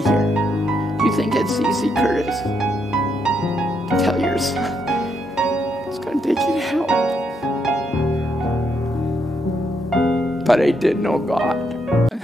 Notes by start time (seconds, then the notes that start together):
0.05 G#1 G#2 B4 D#5 G#5
0.36 A#5
0.53 D#3
0.68 B5
1.00 G#3 C#6
1.31 B5
1.49 B3
1.64 A#5
1.96 C#2 B4 F5 G#5
2.28 F#5
2.45 G#2
2.60 G#5
2.93 C#3 B5
3.25 A#5
3.42 F3
3.58 G#5
3.90 F#1 F#2 A#4 C#5 F#5
4.23 F5
4.39 C#3
4.56 F#5
4.87 A#3 G#5
5.37 C#4 C#5 A#5
5.87 F#4
6.37 C#4 G#5
6.89 A#3 C#5 F#5 A#5
7.43 C#3 G#5
7.65 F5 G#5
7.93 D#1 D#2
8.40 A#2 A#4 F#5
8.94 D#3
9.45 F#3
9.92 F1 F2 G#4 B4 F5
10.45 F3
10.94 G#3
11.39 D#5
11.43 B3
11.87 F4 A#4 C#5
11.92 A#1 A#2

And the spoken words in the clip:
here? Do you think it's easy curtis? Tell your son it's gonna take you to hell. But i did know god and